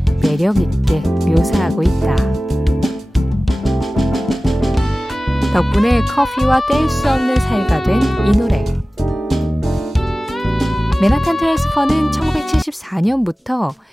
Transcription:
Already playing: F1
0.07 C4 E4 A4, kick, closed hi-hat
0.23 muted clean electric guitar stroke, snare, closed hi-hat, high conga, low conga
0.39 closed hi-hat
0.55 F1 G3 C4 E4 A4, closed hi-hat, low conga
0.72 C2, muted clean electric guitar stroke, closed hi-hat
0.88 G3 C4 E4 A4, kick, closed hi-hat
1.04 F2 A3 C4 E4 G4, muted clean electric guitar stroke, closed hi-hat
1.20 muted clean electric guitar stroke, closed hi-hat
1.35 A3 C4 E4 G4, muted clean electric guitar stroke, muted fingered electric bass stroke, kick, closed hi-hat, high conga
1.52 F2 G3 C4 E4 A4, snare, closed hi-hat
1.69 muted clean electric guitar stroke, closed hi-hat, high conga
1.84 F1 A3 C4 E4 A4, kick, open hi-hat, low conga
2.01 A3 C4 E4 A4, closed hi-hat
2.18 C2 G3 C4 E4 A4, kick, closed hi-hat
2.34 muted fingered electric bass stroke, muted clean electric guitar stroke, closed hi-hat
2.50 D2, muted clean electric guitar stroke, closed hi-hat
2.67 C4 E4 A4, kick, closed hi-hat
2.83 muted clean electric guitar stroke, snare, closed hi-hat, high conga
2.99 closed hi-hat
3.15 C2 G3 C4 E4 A4, kick, closed hi-hat, low conga
3.32 F1, muted clean electric guitar stroke, high conga
3.48 G3 C4 E4 A4, kick, snare
3.63 C2 A3 C4 E4 G4, muted clean electric guitar stroke, snare
3.80 A5, muted fingered electric bass stroke, muted clean electric guitar stroke, snare
3.94 F1 A3 C4 E4 A4, muted clean electric guitar stroke, snare, high conga
4.12 G3 C4 E4 A4 F5, snare
4.28 muted clean electric guitar stroke, muted fingered electric bass stroke, snare, high conga
4.44 E1 A3 C4 E4 A4 D5, snare, low conga
4.60 A3 C4 E4 G4, snare
4.77 G1 B3 D4 E4 A4, kick, crash
5.09 B3 D4 E4 B4, muted fingered electric bass stroke, closed hi-hat
5.27 C#2 B3 D4 E4 B4
5.42 snare, closed hi-hat
5.59 C#2
5.73 C#5, kick, closed hi-hat
5.91 G1, kick
6.07 closed hi-hat
6.24 B4, muted fingered electric bass stroke
6.39 G1 D5, closed hi-hat
6.71 E1 B3 D4 E4 A4, snare, closed hi-hat
6.86 C#5
7.04 G1 F#4, open hi-hat
7.36 F#1, kick, closed hi-hat
7.52 A3 C4 E4 G#4
7.69 muted fingered electric bass stroke, kick, closed hi-hat
7.84 C2 A3 C4 E4 G#4
8.01 snare, closed hi-hat
8.17 C2 A3 C4 E4 G#4
8.33 kick, closed hi-hat
8.50 F#1, kick, snare
8.66 F1, closed hi-hat
8.84 muted fingered electric bass stroke
8.97 F1 A3 D4 D#4 G4, closed hi-hat
9.16 muted fingered electric bass stroke
9.30 D#2 D#5, snare, closed hi-hat
9.62 F1 A3 D4 D#4 F4 G5, open hi-hat
9.95 E1 G3 B3 D4 F#4 A4, kick, closed hi-hat
10.27 G3 B3 D4 G4 B4, muted fingered electric bass stroke, closed hi-hat
10.44 A1 G3 B3 D4 F#4
10.60 snare, closed hi-hat
10.77 A1
10.92 C#5, kick, closed hi-hat
11.09 E1, kick
11.25 closed hi-hat
11.42 muted fingered electric bass stroke
11.57 E1 D5, closed hi-hat
11.74 muted fingered electric bass stroke
11.88 D2 G3 B3 D4 G4, snare, closed hi-hat
12.21 E1 F#4, open hi-hat
12.39 muted fingered electric bass stroke
12.54 D2, kick, closed hi-hat

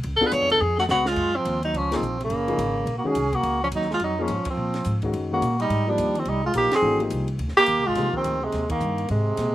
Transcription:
0.03 C#2, ride
0.16 A4
0.21 B3 D4 F4 G#4, kick
0.26 B4
0.32 F#2 C#5, hi-hat pedal, ride
0.41 F2
0.50 C#2 A4, ride
0.61 F2 G#4
0.78 A3 F#4, snare
0.89 C#2 B3 F#4, snare, hi-hat pedal
1.06 G#3 F4, snare
1.16 F#2, kick, crash
1.36 F3 C4
1.45 D#2, hi-hat pedal, ride
1.63 F#3 D#4, ride
1.73 C#2 F3 C#4, ride
1.91 F3 A#3 D#4 G#4, snare, ride
1.95 C4
2.01 A#1, hi-hat pedal
2.20 C#3, ride
2.25 A#3
2.30 F#1, ride
2.47 F3 A#3 D#4 G#4, ride
2.58 G#1, hi-hat pedal, ride
2.86 A#1, ride
2.97 A#3 F#4
3.04 D#3 G#3 C#4 F#4 G#4, muted upright bass stroke
3.15 C2, hi-hat pedal, ride
3.33 A#3 F#4, kick, ride
3.43 C#2, ride
3.63 F3 C#4
3.72 D#2 F#3, hi-hat pedal, ride
3.76 D#4
3.82 snare
3.91 G#3 F4, snare
4.00 F2 F#3, ride
4.04 D#4
4.19 F3 A#3 D#4 G#4
4.23 C#4
4.28 G#2, hi-hat pedal, ride
4.45 muted upright bass stroke, kick, ride
4.50 F3 C4
4.57 A#2
4.74 snare, ride
4.84 G#2, hi-hat pedal, ride
5.02 D#3 G#3 C#4 F#4, kick, ride
5.13 F#2, ride
5.32 D#3 G#3 A#3 C#4 F#4
5.42 A#2, hi-hat pedal, ride
5.60 G3 D#4, ride
5.70 G#2, ride
5.87 F3 G3 A#3 D4 D#4 G4
5.98 D#2, hi-hat pedal, ride
6.15 D#3, ride
6.20 C4
6.25 C2 G3 D#4, ride
6.44 G#3 F4
6.54 A#1 F3 A#3 D#4 G4, hi-hat pedal, ride
6.71 C4, muted upright bass stroke, snare, ride
6.76 G#4
6.82 G#1 E3 A3 D4 F#4
6.99 F3 A#3 D#4 G4, ride
7.10 C2, hi-hat pedal, ride
7.28 ride
7.39 D2, ride
7.48 snare
7.57 A#3 G4, muted upright bass stroke, snare
7.66 D#2, hi-hat pedal, ride
7.77 C2
7.85 G#1 G#3 F4
7.95 C2 F3 A#3 D#4 G4, snare, ride
8.13 D#3 C4, muted upright bass stroke, kick
8.24 D2, hi-hat pedal, ride
8.41 C3 G#3
8.52 D#2, snare, ride
8.69 D#3 A#3, kick, ride
8.80 G2, hi-hat pedal
8.98 ride
9.08 G#2 C3 G#3, ride
9.37 A#2, snare, hi-hat pedal, ride

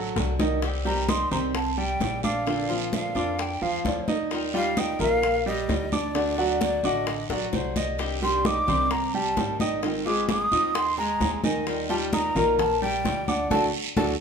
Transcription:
Already playing: A1 F#3 F#4 A4
0.16 C2 D3 A3 D4 F#4, high bongo, high conga, short guiro
0.39 D#3 D#4 D#5, low bongo, high conga, short guiro
0.62 C3 D#3 G3 C4 G4, high bongo, high conga, long guiro
0.85 D#3 G3 C4 G4 G5 A#5, high bongo, high conga
1.08 D#3 G3 C4 D#4 G4 D#5 C6 D#6, high bongo, high conga, short guiro
1.31 C2 D#3 G3 C4 G4 C5 A#5 C6, high bongo, high conga, low conga, short guiro
1.55 A5, muted nylon-string guitar stroke, high bongo, high conga, long guiro
1.77 G3 G4 G5, high conga
2.00 A#1 D#3 G3 C4 G4, high bongo, low bongo, high conga, short guiro
2.23 D4 D5 F5 D6, high bongo, high conga, short guiro
2.46 D3 A#3 C4 D4 F4 D5, high bongo, high conga, long guiro
2.69 F3 A#3 C4 F4 F5, high bongo, high conga
2.92 D3 A#3 C4 F4 F5, high bongo, high conga, short guiro
3.15 F2 A#3 C4 D4 F4 D5 D6, high bongo, high conga, short guiro
3.39 G5, muted nylon-string guitar stroke, high bongo, high conga, long guiro
3.62 F2 F3 F4 F5, high conga
3.84 D#2 D3 A#3 C4 F4 D5, high bongo, low bongo, high conga, short guiro
4.08 D#4 D#5, high bongo, high conga, short guiro
4.31 D#3 G3 D#4 F4, high bongo, high conga, long guiro
4.54 G3 D#4 F4 G4 F5 G5, high bongo, high conga
4.76 D#3 G3 D#4 F4 D#5 G5 D#6, high bongo, high conga, short guiro
4.99 A#1 G3 A#3 D#4 F4 A#4 F5 A#5, high bongo, high conga, low conga, short guiro
5.23 muted nylon-string guitar stroke, high bongo, high conga, long guiro
5.46 G3 G4 D#5 G5, high conga
5.68 D2 G3 D#4 F4, high bongo, low bongo, high conga, short guiro
5.92 D4 D5 D6, high bongo, high conga, short guiro
6.14 D3 A3 D4 F#4 D5, high bongo, high conga, long guiro
6.38 F#3 A3 D4 F#4 F#5, high bongo, high conga
6.61 D3 A3 D4 F#4 D5, high bongo, high conga, short guiro
6.83 A1 D3 A3 D4 F#4 D#5 F#5 D6, high bongo, high conga, short guiro
7.07 muted nylon-string guitar stroke, high bongo, high conga, long guiro
7.29 A#1 F#3 F#4 D5 F#5, high bongo, high conga
7.53 C2 D3 A3 D4 F#4 C5, low bongo, high conga, short guiro
7.76 D#5, low bongo, high conga, short guiro
7.98 C3 D#3 G3 D4 G4, high bongo, high conga, long guiro
8.21 D#3 G3 D4 G4 G5 C6, high bongo, high conga
8.44 D#3 G3 D4 D#4 G4 D#5 D6 D#6, high bongo, high conga, short guiro
8.67 C2 D#3 G3 C4 D4 G4 C5 C6, high bongo, high conga, low conga, short guiro
8.90 A#5, muted nylon-string guitar stroke, high bongo, high conga, long guiro
9.14 G3 G4 G5 A5, high conga
9.36 G#1 D#3 G3 D4 G4, high bongo, low bongo, high conga, short guiro
9.60 D#4 D#5 G5 D#6, high bongo, high conga, short guiro
9.82 D#3 G#3 C4 D#4 F4 D#5, high bongo, high conga, long guiro
10.05 G#3 C4 F4 G#4 G#5 D6, high bongo, high conga
10.28 G#3 C4 F4 D#6, high bongo, high conga, short guiro
10.52 D#2 C4 D#4 F4 D#5 D#6, high bongo, high conga, short guiro
10.74 C6, muted nylon-string guitar stroke, high bongo, high conga, long guiro
10.98 G#3 G#4 G#5 A#5, high conga
11.20 D#2 G#3 C4 F4, high bongo, low bongo, high conga, short guiro
11.44 D#3 D#4 D#5 G#5, high bongo, high conga, short guiro
11.67 D#3 G3 D#4 F4, high bongo, high conga, long guiro
11.89 G3 D#4 F4 G4 G5 A5, high bongo, high conga
12.12 D#3 G3 D#4 F4 D#5 A#5 D#6, high bongo, high conga, short guiro
12.35 A#1 G3 A#3 D#4 F4 A#4 A#5, high bongo, high conga, low conga, short guiro
12.59 A5, muted nylon-string guitar stroke, high bongo, high conga, low conga, long guiro
12.82 G3 G4 G5, high conga
13.04 D2 G3 D#4 F4, high bongo, low bongo, high conga, short guiro
13.28 D4 D5 F#5 D6, high bongo, high conga, short guiro
13.50 D2 F#3 A3 D4 F#4 A4 A5, low bongo, high conga, long guiro
13.96 D2 F#3 A3 D4 F#4 A4 A5, low bongo, high conga, long guiro

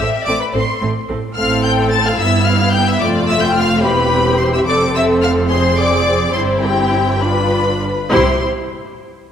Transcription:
0.00 E5
0.26 A1 A2 C4 A4 D5 D6
0.41 B4 B5
0.54 A1 A2 C4 A4 C5 C6
0.81 A1 A2 C4 A4
1.08 A1 A2 C4 A4
1.36 A1 A2 C4 A4 F5 F6
1.64 G5 G6
1.90 A5 A6
2.04 F5 F6
2.16 G1 G2 B3 E4 E5 E6
2.45 F5 F6
2.72 G5 G6
2.87 E5 E6
3.00 F1 F2 A3 F4 D5 D6
3.28 E5 E6
3.43 G5 G6
3.56 F5 F6
3.83 E1 E2 C4 G4 B4 B5
4.40 C5 C6
4.54 E5 E6
4.67 F1 F2 C4 A4 D5 D6
4.96 E5 E6
5.23 F5 F6
5.49 C4 G#4 C5 C6
5.78 D5 D6
6.33 G1 G2 C4 E4 C5 C6
6.61 G4 G5
7.19 D4 F4 B4 B5
8.11 C2 C3 E4 G4 C5 C6

